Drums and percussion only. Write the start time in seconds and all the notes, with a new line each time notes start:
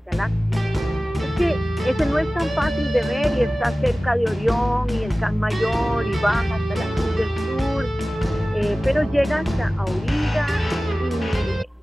0.12 kick, snare, closed hi-hat
0.53 snare, closed hi-hat
0.74 kick, snare, closed hi-hat
1.15 snare, closed hi-hat
1.37 kick, snare, closed hi-hat
1.77 snare, closed hi-hat
1.99 kick, snare, closed hi-hat
2.39 snare, closed hi-hat
2.62 kick, snare, closed hi-hat
3.02 snare, closed hi-hat
3.23 kick, snare, closed hi-hat
3.64 snare, closed hi-hat
3.86 kick, snare, closed hi-hat
4.26 snare, closed hi-hat
4.48 kick, snare, closed hi-hat
4.89 snare, closed hi-hat
5.10 kick, snare, closed hi-hat
5.50 snare, closed hi-hat
5.73 kick, snare, closed hi-hat
6.13 snare, closed hi-hat
6.35 kick, snare, closed hi-hat
6.76 snare, closed hi-hat
6.97 kick, snare, closed hi-hat
7.38 snare, closed hi-hat
7.59 kick, snare, closed hi-hat
8.01 snare, closed hi-hat
8.22 kick, snare, closed hi-hat
8.63 snare, closed hi-hat
8.84 kick, snare, closed hi-hat
9.25 snare, closed hi-hat
9.46 kick, snare, closed hi-hat
9.87 snare, closed hi-hat
10.08 kick, snare, crash
10.48 snare, closed hi-hat
10.70 snare, closed hi-hat
11.11 snare, closed hi-hat
11.33 kick, snare, closed hi-hat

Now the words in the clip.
galaxia. Es que ese no es tan fácil de ver y está cerca de Orión y el Can Mayor y baja hasta la Cruz del Sur, eh, pero llega hasta Auriga y,